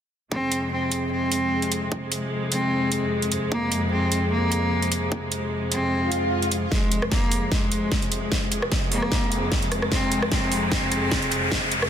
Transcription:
0.32 F2 C3 G#3 C4, kick
0.52 closed hi-hat
0.72 C4
0.92 closed hi-hat
1.12 C4
1.32 closed hi-hat
1.62 closed hi-hat
1.72 closed hi-hat
1.92 kick
2.12 closed hi-hat
2.52 C4, closed hi-hat
2.92 closed hi-hat
3.22 closed hi-hat
3.32 closed hi-hat
3.52 A#3, kick
3.72 closed hi-hat
3.92 C4
4.12 closed hi-hat
4.32 A#3
4.52 closed hi-hat
4.82 closed hi-hat
4.92 closed hi-hat
5.12 kick
5.32 closed hi-hat
5.72 C4, closed hi-hat
5.92 swell
6.12 closed hi-hat
6.42 closed hi-hat
6.52 closed hi-hat
6.72 F2 C3 G#3, kick, snare, riser
6.92 closed hi-hat
7.02 cross-stick
7.12 A#3, kick, snare
7.32 open hi-hat
7.52 G#3, kick, snare
7.72 closed hi-hat
7.92 kick, snare
8.02 closed hi-hat
8.12 closed hi-hat
8.32 kick, snare
8.52 closed hi-hat
8.62 cross-stick
8.72 kick, snare
8.92 A#3, open hi-hat
9.02 cross-stick
9.12 kick, snare
9.32 closed hi-hat
9.52 kick, snare
9.62 closed hi-hat
9.72 cross-stick, closed hi-hat
9.82 cross-stick
9.92 C4, kick, snare
10.12 closed hi-hat
10.22 cross-stick
10.32 C4, kick, snare
10.52 open hi-hat
10.72 C4, kick, snare
10.92 closed hi-hat
11.12 kick, snare
11.22 closed hi-hat
11.32 closed hi-hat
11.52 kick, snare
11.72 closed hi-hat
11.82 cross-stick

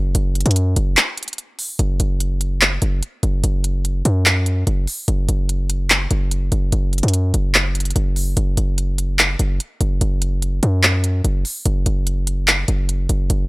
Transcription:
Already playing: F#1
0.15 F#1, closed hi-hat
0.35 closed hi-hat
0.41 closed hi-hat
0.46 F#2, closed hi-hat
0.51 closed hi-hat
0.56 closed hi-hat
0.76 F#1, closed hi-hat
0.97 clap, closed hi-hat
1.18 closed hi-hat
1.23 closed hi-hat
1.28 closed hi-hat
1.33 closed hi-hat
1.38 closed hi-hat
1.59 open hi-hat
1.79 F#1, closed hi-hat
2.00 F#1, closed hi-hat
2.20 closed hi-hat
2.41 closed hi-hat
2.61 clap, closed hi-hat
2.82 F#1, closed hi-hat
3.03 closed hi-hat
3.23 F#1, closed hi-hat
3.44 F#1, closed hi-hat
3.64 closed hi-hat
3.85 closed hi-hat
4.05 F#2, closed hi-hat
4.26 clap, closed hi-hat
4.46 closed hi-hat
4.67 F#1, closed hi-hat
4.87 open hi-hat
5.08 F#1, closed hi-hat
5.29 F#1, closed hi-hat
5.49 closed hi-hat
5.70 closed hi-hat
5.90 clap, closed hi-hat
6.11 F#1, closed hi-hat
6.31 closed hi-hat
6.52 F#1, closed hi-hat
6.72 F#1, closed hi-hat
6.93 closed hi-hat
6.98 closed hi-hat
7.03 F#2, closed hi-hat
7.08 closed hi-hat
7.14 closed hi-hat
7.34 F#1, closed hi-hat
7.55 clap, closed hi-hat
7.75 closed hi-hat
7.80 closed hi-hat
7.85 closed hi-hat
7.91 closed hi-hat
7.96 F#1, closed hi-hat
8.16 open hi-hat
8.37 F#1, closed hi-hat
8.57 F#1, closed hi-hat
8.78 closed hi-hat
8.98 closed hi-hat
9.19 clap, closed hi-hat
9.39 F#1, closed hi-hat
9.60 closed hi-hat
9.81 F#1, closed hi-hat
10.01 F#1, closed hi-hat
10.22 closed hi-hat
10.42 closed hi-hat
10.63 F#2, closed hi-hat
10.83 clap, closed hi-hat
11.04 closed hi-hat
11.24 F#1, closed hi-hat
11.45 open hi-hat
11.66 F#1, closed hi-hat
11.86 F#1, closed hi-hat
12.07 closed hi-hat
12.27 closed hi-hat
12.48 clap, closed hi-hat
12.68 F#1, closed hi-hat
12.89 closed hi-hat
13.09 F#1, closed hi-hat
13.30 F#1, closed hi-hat

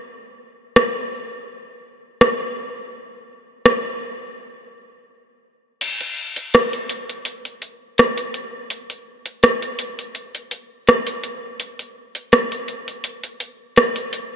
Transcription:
0.76 cross-stick
2.21 cross-stick
3.66 cross-stick
5.81 closed hi-hat, crash
6.01 closed hi-hat
6.36 closed hi-hat
6.54 cross-stick, closed hi-hat
6.73 closed hi-hat
6.89 closed hi-hat
7.09 closed hi-hat
7.25 closed hi-hat
7.45 closed hi-hat
7.62 closed hi-hat
7.98 cross-stick, closed hi-hat
8.18 closed hi-hat
8.34 closed hi-hat
8.70 closed hi-hat
8.90 closed hi-hat
9.26 closed hi-hat
9.43 cross-stick, closed hi-hat
9.62 closed hi-hat
9.79 closed hi-hat
9.99 closed hi-hat
10.15 closed hi-hat
10.35 closed hi-hat
10.51 closed hi-hat
10.87 cross-stick, closed hi-hat
11.07 closed hi-hat
11.24 closed hi-hat
11.60 closed hi-hat
11.79 closed hi-hat
12.15 closed hi-hat
12.32 cross-stick, closed hi-hat
12.52 closed hi-hat
12.68 closed hi-hat
12.88 closed hi-hat
13.04 closed hi-hat
13.24 closed hi-hat
13.40 closed hi-hat
13.76 cross-stick, closed hi-hat
13.96 closed hi-hat
14.13 closed hi-hat

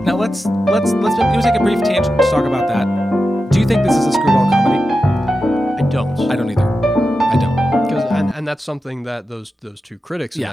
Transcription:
Already playing: C5
0.06 F#3 C4 D4
0.45 G2
0.67 D5
0.83 G3 A3 A#3 F4
1.06 A5
1.21 D2 G5
1.44 F5
1.59 G3 A3 A#3 F4
1.82 D#5
1.96 D2 D5
2.19 C5
2.36 C4 D4 F4
2.59 F5
2.74 G2
3.11 G3 B3 F4
3.51 C2
3.74 D#5
3.88 A#3 C4 D4 D#4 F4 G5
4.14 A#5
4.27 G1 G2 A5
4.52 G5
4.65 A#3 C4 D4 D#4 F4
4.89 G#5
5.03 B1
5.28 F#5
5.41 A3 B3 C#4 D#4
5.80 F#1
6.18 A3 B3 C#4 D#4
6.57 A#1
6.83 D5
6.95 A3 A#3 C4 D4
7.20 A5
7.34 F1
7.58 G5
7.72 A3 A#3 C4 D4 F5
7.96 D#5
8.10 G2

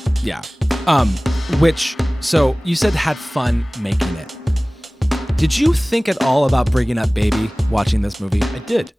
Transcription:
0.06 kick, closed hi-hat
0.16 closed hi-hat, tambourine
0.43 closed hi-hat, tambourine
0.61 kick, closed hi-hat
0.71 snare, clap, closed hi-hat, tambourine
0.98 kick, open hi-hat
1.17 closed hi-hat
1.26 kick, snare, crash
1.53 kick, snare
1.99 kick, snare
2.36 kick, snare
2.82 kick, snare, crash
3.46 kick, closed hi-hat
3.73 closed hi-hat
3.92 kick, closed hi-hat
4.01 snare, clap, closed hi-hat
4.29 closed hi-hat
4.47 kick, closed hi-hat
4.56 closed hi-hat
4.84 closed hi-hat
5.02 kick, closed hi-hat
5.11 snare, clap, closed hi-hat
5.29 kick
5.39 kick, closed hi-hat
5.57 closed hi-hat
5.66 kick, closed hi-hat
5.93 closed hi-hat
6.12 closed hi-hat
6.21 snare, clap, closed hi-hat
6.49 kick, closed hi-hat
6.66 kick, closed hi-hat
6.76 closed hi-hat
7.04 kick, closed hi-hat
7.22 kick, closed hi-hat
7.32 snare, clap, closed hi-hat
7.59 kick, closed hi-hat
7.78 closed hi-hat
7.87 kick, closed hi-hat
8.14 closed hi-hat
8.32 kick, closed hi-hat
8.42 snare, clap, closed hi-hat
8.69 closed hi-hat

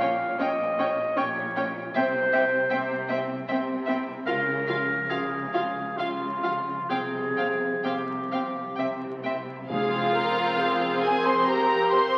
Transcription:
Already playing: A#1 A#2 C#4 F4 A#4 C#5 F5
0.00 G3 C#5 G5
0.39 A#1 A#2 C#4 G4 C#5 D#5 G5
0.78 C#4 C#5 G5
1.17 A#1 A#2 C#4 G4 C#5 G5
1.56 C#4 C#5 G5
1.94 C2 C3 C4 C5 E5 G5
2.33 C4 E5 G5
2.70 C2 C3 C4 G4 C5 E5 G5
3.09 C4 E5 G5
3.48 C2 C3 C4 C5 E5 G5
3.86 C4 E4 E5 G5
4.26 C#2 C#3 F4 A#4 F5
4.67 F3 F4 F5
5.09 C#2 C#3 F4 G#4 F5
5.54 F4 F5
5.97 C#2 C#3 F4 F5
6.43 F3 F4 F5
6.90 C2 C3 C4 G#4 F5 G5
7.37 F3 C4 F5 G5
7.84 C2 C3 C4 G4 C5 F5 G5
8.32 C4 F5 G5
8.77 C2 C3 C4 E5 G5
9.23 C4 E4 C5 E5 G5
9.70 F1 F2 C4 F4 G#4 F5
10.14 G#3 A#4 C5
10.58 G#4 A#4 C5
11.03 G#4 G#5
11.25 C5 C6
11.46 G4 A#4 F5 A#5
11.91 C5 C6

